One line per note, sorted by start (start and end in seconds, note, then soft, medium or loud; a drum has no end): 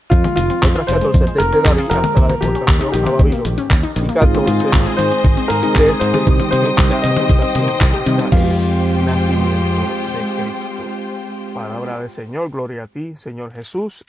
0.10 0.23 F2 medium
0.10 0.21 F3 medium
0.10 0.34 F4 loud
0.10 kick loud
0.10 closed hi-hat medium
0.24 0.37 G#3 medium
0.24 closed hi-hat soft
0.24 high tom medium
0.36 0.49 F1 loud
0.36 0.43 F3 medium
0.36 0.89 F4 loud
0.36 closed hi-hat loud
0.50 0.59 C4 medium
0.50 closed hi-hat soft
0.63 0.74 F2 medium
0.63 0.68 F3 medium
0.63 kick loud
0.63 clap loud
0.63 closed hi-hat medium
0.76 0.85 F4 loud
0.76 closed hi-hat soft
0.87 1.00 F1 medium
0.87 1.01 F3 loud
0.87 1.41 C5 loud
0.87 closed hi-hat medium
1.01 1.07 G#3 medium
1.01 closed hi-hat soft
1.14 1.26 F2 medium
1.14 1.24 F3 medium
1.14 kick loud
1.14 closed hi-hat medium
1.27 1.39 G#3 medium
1.27 closed hi-hat soft
1.38 1.51 F1 medium
1.38 1.45 F3 medium
1.38 1.66 A#4 loud
1.38 closed hi-hat loud
1.52 1.62 C4 medium
1.52 closed hi-hat soft
1.64 1.77 F2 medium
1.64 1.71 F3 medium
1.64 1.91 G#4 loud
1.64 kick loud
1.64 clap loud
1.64 closed hi-hat medium
1.78 1.88 F4 loud
1.78 closed hi-hat soft
1.90 2.02 F1 loud
1.90 2.03 F3 loud
1.90 2.43 A#4 loud
1.90 closed hi-hat loud
2.04 2.09 G#3 medium
2.04 closed hi-hat soft
2.04 high tom medium
2.17 2.28 D#2 loud
2.17 2.26 D#3 medium
2.17 kick loud
2.17 closed hi-hat medium
2.29 2.42 A#3 medium
2.29 closed hi-hat soft
2.29 high tom medium
2.41 2.54 A#1 loud
2.41 2.48 D#3 medium
2.41 2.91 G4 loud
2.41 closed hi-hat loud
2.55 2.65 C#4 medium
2.55 closed hi-hat soft
2.68 2.79 D#2 medium
2.68 2.74 D#3 medium
2.68 kick loud
2.68 clap loud
2.68 closed hi-hat medium
2.81 2.90 D#4 loud
2.81 closed hi-hat soft
2.92 3.05 A#1 medium
2.92 3.06 D#3 loud
2.92 3.66 G4 medium
2.92 closed hi-hat medium
3.06 3.12 A#3 medium
3.06 closed hi-hat soft
3.06 high tom medium
3.19 3.31 D#2 medium
3.19 3.29 D#3 medium
3.19 kick loud
3.19 closed hi-hat medium
3.32 3.44 A#3 medium
3.32 closed hi-hat soft
3.45 3.56 A#1 medium
3.45 3.51 D#3 medium
3.45 closed hi-hat loud
3.58 3.67 C#4 medium
3.58 closed hi-hat soft
3.70 3.82 D#2 medium
3.70 3.76 D#3 medium
3.70 kick loud
3.70 clap loud
3.70 closed hi-hat medium
3.83 3.93 D#4 loud
3.83 closed hi-hat soft
3.96 4.08 A#1 loud
3.96 4.08 D#3 loud
3.96 closed hi-hat medium
4.09 4.15 A#3 medium
4.09 closed hi-hat soft
4.20 4.33 G#1 loud
4.20 4.31 D#3 medium
4.20 5.60 G#3 loud
4.20 5.60 C4 medium
4.20 5.60 D#4 medium
4.20 4.44 F4 medium
4.20 5.60 G#4 loud
4.20 6.25 C5 medium
4.20 6.25 D#5 medium
4.20 6.25 G#5 medium
4.20 8.28 D#6 medium
4.20 kick loud
4.20 closed hi-hat medium
4.34 4.47 C4 medium
4.34 closed hi-hat soft
4.34 high tom medium
4.46 4.59 G#2 loud
4.46 4.53 D#3 medium
4.46 4.99 F4 loud
4.46 closed hi-hat loud
4.60 4.70 D#4 medium
4.60 closed hi-hat soft
4.73 4.85 G#1 medium
4.73 4.79 D#3 medium
4.73 kick loud
4.73 clap loud
4.73 closed hi-hat medium
4.86 4.95 G#4 loud
4.86 closed hi-hat soft
4.97 5.10 G#2 medium
4.97 5.11 D#3 loud
4.97 5.51 C5 loud
4.97 closed hi-hat medium
5.12 5.17 C4 medium
5.12 closed hi-hat soft
5.24 5.36 G#1 medium
5.24 5.34 D#3 medium
5.24 kick loud
5.24 closed hi-hat medium
5.37 5.49 C4 medium
5.37 closed hi-hat soft
5.48 5.62 G#2 medium
5.48 5.56 D#3 medium
5.48 5.76 A#4 medium
5.48 closed hi-hat medium
5.63 5.98 G#3 medium
5.63 5.98 C4 medium
5.63 5.72 D#4 medium
5.63 5.98 D#4 medium
5.63 5.98 G#4 loud
5.63 closed hi-hat soft
5.74 5.87 G#1 medium
5.74 5.81 D#3 medium
5.74 6.01 G#4 medium
5.74 kick loud
5.74 clap loud
5.74 closed hi-hat medium
5.88 5.98 G#4 loud
5.88 closed hi-hat soft
5.99 6.13 G#2 loud
5.99 6.14 D#3 loud
5.99 6.24 G#3 medium
5.99 6.24 C4 medium
5.99 6.24 D#4 medium
5.99 6.24 G#4 medium
5.99 6.49 C5 loud
5.99 closed hi-hat medium
6.14 6.20 C4 medium
6.14 closed hi-hat soft
6.14 high tom medium
6.27 6.38 C2 loud
6.27 6.36 D#3 medium
6.27 7.65 G3 medium
6.27 7.65 C4 medium
6.27 7.65 D#4 medium
6.27 7.65 G4 loud
6.27 8.30 C5 medium
6.27 8.30 D#5 medium
6.27 8.30 G5 medium
6.27 kick loud
6.27 closed hi-hat medium
6.40 6.52 C4 medium
6.40 closed hi-hat soft
6.40 high tom medium
6.51 6.64 C3 loud
6.51 6.58 D#3 medium
6.51 7.05 C5 loud
6.51 closed hi-hat medium
6.65 6.75 D#4 medium
6.65 closed hi-hat soft
6.78 6.90 C2 medium
6.78 6.84 D#3 medium
6.78 kick loud
6.78 clap loud
6.78 closed hi-hat medium
6.91 7.00 G4 loud
6.91 closed hi-hat soft
7.02 7.15 C3 medium
7.02 7.16 D#3 loud
7.02 7.76 D#5 loud
7.02 closed hi-hat medium
7.17 7.22 C4 medium
7.17 closed hi-hat soft
7.17 high tom medium
7.29 7.41 C2 medium
7.29 7.39 D#3 medium
7.29 kick loud
7.29 closed hi-hat medium
7.42 7.55 C4 medium
7.42 closed hi-hat soft
7.55 7.67 C3 medium
7.55 7.61 D#3 medium
7.55 closed hi-hat medium
7.68 7.77 D#4 medium
7.68 closed hi-hat soft
7.81 7.92 C2 loud
7.81 7.86 D#3 medium
7.81 kick loud
7.81 clap loud
7.81 closed hi-hat medium
7.93 8.03 G4 loud
7.93 closed hi-hat soft
8.06 8.18 C3 loud
8.06 8.19 D#3 loud
8.06 8.29 G3 medium
8.06 8.29 C4 medium
8.06 8.29 D#4 medium
8.06 8.29 G4 loud
8.06 closed hi-hat medium
8.19 8.25 C4 medium
8.19 closed hi-hat soft
8.32 9.82 F2 medium
8.32 8.56 F3 medium
8.32 11.92 G#3 medium
8.32 11.92 C4 medium
8.32 11.92 F4 medium
8.32 11.92 G4 medium
8.32 11.92 C5 medium
8.32 11.92 F5 medium
8.32 11.92 G5 medium
8.32 kick loud
8.32 crash medium